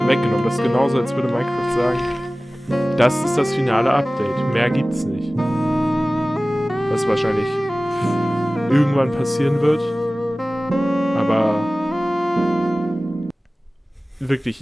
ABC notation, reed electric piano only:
X:1
M:4/4
L:1/8
Q:"Swing 16ths" 1/4=90
K:Bbdor
V:1 name="Reed electric piano"
[D,G,B,Fc]8 | [D,G,B,Fc]4- [D,G,B,Fc] [D,G,B,CG] [^D,=E,^G,B,C^D]2 | [B,,E,F,B,CE]8 | [B,,F,G,B,CE]8 |
[F,G,B,Dc]4 z [F,G,B,CE]3 |]